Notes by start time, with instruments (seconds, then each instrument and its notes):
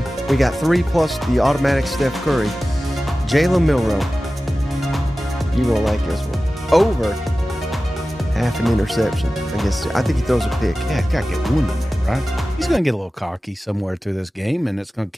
Already playing: analog synth bass A#1, string section A#3 C#4 F4, supersaw synth F4 A#4 C5, synth pluck C5
0.06 cross-stick, open hi-hat
0.17 analog synth bass A#1, supersaw synth F4 A#4 C#5, synth pluck C#5, closed hi-hat, shaker
0.29 kick, clap, closed hi-hat, ride, shaker
0.40 analog synth bass A#1, supersaw synth F4 A#4 C#5, synth pluck C#5, closed hi-hat, shaker
0.52 cross-stick, open hi-hat
0.64 closed hi-hat, shaker
0.75 analog synth bass A#1, supersaw synth F4 A#4 C#5, synth pluck C#5, kick, closed hi-hat, ride, shaker
0.87 cross-stick, closed hi-hat, shaker
0.99 open hi-hat
1.10 analog synth bass A#1, supersaw synth F4 A#4 D#5, synth pluck D#5, shaker
1.22 kick, clap, closed hi-hat, ride, shaker
1.34 closed hi-hat, shaker
1.45 analog synth bass A#1, supersaw synth F4 A#4 D#5, synth pluck D#5, open hi-hat
1.57 closed hi-hat, shaker
1.68 kick, snare, closed hi-hat, ride, shaker
1.80 analog synth bass A#1, supersaw synth F4 A#4 C5, synth pluck C5, closed hi-hat, shaker
1.84 snare
1.92 analog synth bass A#1, supersaw synth F4 A#4 C5, synth pluck C5, open hi-hat
1.99 snare, closed hi-hat
2.04 shaker
2.15 snare, clap, closed hi-hat, ride, shaker
2.27 analog synth bass A#1, supersaw synth F4 A#4 C5, synth pluck C5, snare, closed hi-hat, shaker
2.38 open hi-hat
2.46 snare
2.50 shaker
2.61 analog synth bass C#2, string section C#3 C#4 D#4, supersaw synth C#4 D#4 F4 G#4 D#5, synth pluck D#5, kick, closed hi-hat, crash, ride, shaker
2.73 closed hi-hat, shaker
2.85 open hi-hat
2.96 analog synth bass C#2, supersaw synth C#4 D#4 F4 G#4 F5, synth pluck F5, shaker
3.08 kick, clap, closed hi-hat, ride, shaker
3.20 closed hi-hat, shaker
3.31 analog synth bass C#2, supersaw synth C#4 D#4 F4 G#4 F5, synth pluck F5, open hi-hat
3.43 closed hi-hat, shaker
3.55 kick, closed hi-hat, ride, shaker
3.66 analog synth bass C#2, supersaw synth C#4 D#4 F4 G#4 C#5, synth pluck C#5, closed hi-hat, shaker
3.78 cross-stick, open hi-hat
3.89 analog synth bass C#2, supersaw synth C#4 D#4 F4 G#4 D#5, synth pluck D#5, closed hi-hat, shaker
4.01 kick, clap, closed hi-hat, ride, shaker
4.13 analog synth bass C#2, supersaw synth C#4 D#4 F4 G#4 D#5, synth pluck D#5, closed hi-hat, shaker
4.24 cross-stick, open hi-hat
4.36 closed hi-hat, shaker
4.47 analog synth bass C#2, supersaw synth C#4 D#4 F4 G#4 D#5, synth pluck D#5, kick, closed hi-hat, ride, shaker
4.59 closed hi-hat, shaker
4.71 open hi-hat
4.82 analog synth bass C#2, supersaw synth C#4 D#4 F4 G#4 F5, synth pluck F5, closed hi-hat, shaker
4.94 kick, clap, closed hi-hat, ride, shaker
5.06 closed hi-hat, shaker
5.17 analog synth bass C#2, supersaw synth C#4 D#4 F4 G#4 F5, synth pluck F5, open hi-hat
5.29 closed hi-hat, shaker
5.40 kick, closed hi-hat, ride, shaker
5.52 analog synth bass C#2, supersaw synth C#4 D#4 F4 G#4 C#5, synth pluck C#5, closed hi-hat, shaker
5.64 open hi-hat
5.75 analog synth bass C#2, supersaw synth C#4 D#4 F4 G#4 D#5, synth pluck D#5, closed hi-hat, shaker
5.87 kick, clap, closed hi-hat, ride, shaker
5.99 analog synth bass C#2, supersaw synth C#4 D#4 F4 G#4 D#5, synth pluck D#5, closed hi-hat, shaker
6.10 cross-stick, open hi-hat
6.22 closed hi-hat, shaker
6.33 analog synth bass D#2, string section D#3 F#4 A#4, supersaw synth F#4 A#4 D#5, synth pluck D#5, kick, closed hi-hat, ride, shaker
6.45 closed hi-hat, shaker
6.57 open hi-hat
6.68 analog synth bass D#2, supersaw synth F#4 A#4 F5, synth pluck F5, closed hi-hat, shaker
6.80 kick, clap, closed hi-hat, ride, shaker
6.92 closed hi-hat, shaker
7.03 analog synth bass D#2, supersaw synth F#4 A#4 F5, synth pluck F5, open hi-hat
7.15 closed hi-hat, shaker
7.27 kick, closed hi-hat, ride, shaker
7.38 analog synth bass D#2, supersaw synth F#4 A#4 C#5, synth pluck C#5, closed hi-hat, shaker
7.50 cross-stick, open hi-hat
7.61 analog synth bass D#2, supersaw synth F#4 A#4 D#5, synth pluck D#5, closed hi-hat, shaker
7.73 kick, clap, closed hi-hat, ride, shaker
7.84 analog synth bass D#2, supersaw synth F#4 A#4 D#5, synth pluck D#5, closed hi-hat, shaker
7.96 cross-stick, open hi-hat
8.08 closed hi-hat, shaker
8.19 analog synth bass D#2, supersaw synth F#4 A#4 D#5, synth pluck D#5, kick, closed hi-hat, ride, shaker
8.31 closed hi-hat, shaker
8.43 open hi-hat
8.54 analog synth bass D#2, supersaw synth F#4 A#4 F5, synth pluck F5, closed hi-hat, shaker
8.66 kick, clap, closed hi-hat, ride, shaker
8.78 closed hi-hat, shaker
8.89 analog synth bass D#2, supersaw synth F#4 A#4 F5, synth pluck F5, open hi-hat
9.01 closed hi-hat, shaker
9.13 kick, closed hi-hat, ride, shaker
9.24 analog synth bass D#2, supersaw synth F#4 A#4 C#5, synth pluck C#5, closed hi-hat, shaker
9.36 analog synth bass D#2, supersaw synth F#4 A#4 C#5, synth pluck C#5, open hi-hat
9.48 closed hi-hat, shaker
9.59 kick, clap, closed hi-hat, ride, shaker
9.71 analog synth bass D#2, supersaw synth F#4 A#4 C#5, synth pluck C#5, closed hi-hat, shaker
9.82 cross-stick, open hi-hat
9.94 closed hi-hat, shaker
10.06 analog synth bass C2, string section C3 C4, supersaw synth F#4 C5 D#5, synth pluck D#5, kick, closed hi-hat, ride, shaker
10.17 closed hi-hat, shaker
10.29 open hi-hat
10.40 analog synth bass C2, supersaw synth F#4 C5 F5, synth pluck F5, closed hi-hat, shaker
10.52 kick, clap, closed hi-hat, ride, shaker
10.64 closed hi-hat, shaker
10.75 analog synth bass C2, supersaw synth F#4 C5 F5, synth pluck F5, open hi-hat
10.87 closed hi-hat, shaker
10.99 kick, closed hi-hat, ride, shaker
11.10 analog synth bass C2, supersaw synth F#4 C5 D#5, synth pluck D#5, closed hi-hat, shaker
11.22 cross-stick, open hi-hat
11.33 analog synth bass C2, supersaw synth F#4 C5 D#5, synth pluck D#5, closed hi-hat, shaker
11.45 kick, clap, closed hi-hat, ride, shaker
11.57 analog synth bass C2, supersaw synth F#4 C5 D#5, synth pluck D#5, closed hi-hat, shaker
11.69 cross-stick, open hi-hat
11.80 closed hi-hat, shaker
11.92 supersaw synth F#4 C5 D#5, string section G#4, synth pluck D#5, kick, closed hi-hat, ride, shaker
12.04 closed hi-hat, shaker
12.15 open hi-hat
12.26 analog synth bass C2, supersaw synth F#4 C5 F5, synth pluck F5, closed hi-hat, shaker
12.38 kick, clap, closed hi-hat, ride, shaker
12.50 closed hi-hat, shaker
12.61 analog synth bass C2, supersaw synth F#4 C5 F5, synth pluck F5, open hi-hat
12.73 closed hi-hat, shaker